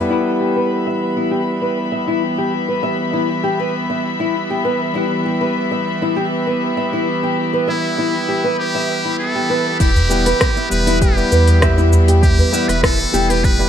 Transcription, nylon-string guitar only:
0.10 0.19 E4 medium
0.41 0.56 G4 medium
0.56 0.70 B4 medium
0.87 0.95 E5 medium
1.17 1.31 E4 medium
1.31 1.40 G4 medium
1.62 1.77 B4 medium
1.92 2.07 E5 medium
2.08 2.22 E4 medium
2.38 2.52 G4 medium
2.69 2.82 B4 medium
2.83 3.12 E5 medium
3.13 3.28 E4 medium
3.44 3.58 G4 medium
3.60 3.73 B4 medium
3.90 4.04 E5 medium
4.20 4.34 E4 medium
4.50 4.63 G4 medium
4.65 4.80 B4 medium
4.95 5.04 E4 medium
5.26 5.41 G4 medium
5.41 5.55 B4 medium
5.71 5.80 E5 medium
6.02 6.16 E4 medium
6.16 6.25 G4 medium
6.47 6.62 B4 medium
6.77 6.92 E5 medium
6.93 7.07 E4 medium
7.23 7.37 G4 medium
7.54 7.67 B4 medium
7.68 7.97 E5 medium
7.98 8.13 E4 medium
8.29 8.43 G4 medium
8.44 8.58 B4 medium
8.75 8.88 E5 medium
9.05 9.19 E4 medium
9.35 9.48 G4 medium
9.50 9.65 B4 medium
9.80 9.89 E4 medium
10.10 10.25 G4 medium
10.26 10.40 B4 medium
10.57 10.65 E5 medium
10.87 11.01 E4 medium
11.01 11.10 G4 medium
11.32 11.47 B4 medium
11.62 11.77 E5 medium
11.78 11.92 E4 medium
12.08 12.22 G4 medium
12.39 12.52 B4 medium
12.53 12.82 E5 loud
12.83 12.98 E4 medium
13.14 13.28 G4 loud
13.29 13.43 B4 loud
13.60 13.69 E5 medium

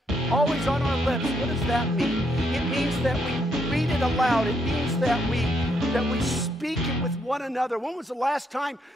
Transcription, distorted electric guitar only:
0.10 0.27 E2 medium
0.10 0.28 B2 medium
0.10 0.29 E3 loud
0.28 muted distorted electric guitar stroke medium
0.47 0.66 A2 medium
0.47 0.66 E3 loud
0.47 0.66 A3 loud
0.67 0.82 E2 soft
0.67 0.82 B2 medium
0.85 1.04 E3 medium
0.85 1.04 B3 loud
0.85 1.04 E4 medium
1.03 muted distorted electric guitar stroke medium
1.22 1.41 A#2 medium
1.22 1.42 F3 loud
1.22 1.42 A#3 medium
1.41 1.57 E2 medium
1.41 1.57 B2 medium
1.61 1.79 E2 medium
1.61 1.80 B2 medium
1.61 1.80 E3 loud
1.80 muted distorted electric guitar stroke medium
2.00 2.18 A2 medium
2.00 2.19 E3 loud
2.00 2.19 A3 loud
2.20 2.35 E2 medium
2.20 2.35 B2 medium
2.38 2.57 E3 medium
2.38 2.57 B3 medium
2.38 2.57 E4 loud
2.58 muted distorted electric guitar stroke medium
2.76 2.95 A#2 medium
2.76 2.95 F3 loud
2.76 2.95 A#3 loud
2.95 3.10 E2 medium
2.95 3.11 B2 medium
3.14 3.32 E2 medium
3.14 3.33 B2 medium
3.14 3.33 E3 medium
3.33 muted distorted electric guitar stroke medium
3.52 3.71 A2 loud
3.52 3.71 E3 loud
3.52 3.72 A3 loud
3.71 3.87 E2 medium
3.71 3.87 B2 medium
3.90 4.09 E3 medium
3.90 4.09 B3 loud
3.90 4.10 E4 loud
4.10 muted distorted electric guitar stroke medium
4.29 4.48 A#2 medium
4.29 4.48 F3 medium
4.29 4.48 A#3 loud
4.48 4.64 E2 medium
4.48 4.64 B2 medium
4.66 4.85 E2 medium
4.66 4.86 B2 medium
4.66 4.86 E3 medium
4.86 muted distorted electric guitar stroke medium
5.06 5.24 A2 medium
5.06 5.24 E3 loud
5.06 5.25 A3 loud
5.25 5.40 E2 medium
5.25 5.40 B2 medium
5.44 5.62 E3 loud
5.44 5.63 B3 loud
5.44 5.63 E4 loud
5.63 muted distorted electric guitar stroke medium
5.81 6.19 D3 loud
5.81 6.19 A3 loud
5.81 6.20 D4 medium
6.20 6.31 E2 medium
6.20 6.32 B2 medium
6.20 6.32 E3 medium
6.76 6.92 E2 medium
6.76 6.92 B2 loud
6.76 6.93 E3 loud

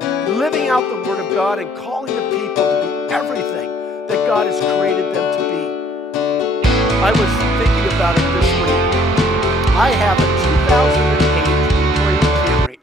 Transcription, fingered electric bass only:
6.64 6.83 A1 medium
6.90 7.08 A1 medium
7.15 7.34 A1 medium
7.40 7.59 A1 medium
7.66 7.84 A1 loud
7.91 8.09 A1 medium
8.16 8.34 E1 loud
8.42 8.60 F1 medium
8.66 8.85 F1 medium
8.91 9.10 F1 medium
9.16 9.35 F1 medium
9.42 9.61 F1 loud
9.67 9.86 A1 medium
9.93 10.12 F1 loud
10.18 10.36 F1 medium
10.43 10.62 C#2 loud
10.69 10.88 D2 loud
10.95 11.13 D2 loud
11.19 11.38 D2 loud
11.45 11.64 D2 loud
11.70 11.89 D2 medium
11.96 12.14 D2 medium
12.21 12.39 D2 loud
12.47 12.65 B1 loud

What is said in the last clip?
living out the Word of God, and calling the people to be everything that God has created them to be. I was thinking about it this week. I have a 2008 Toyota Camry.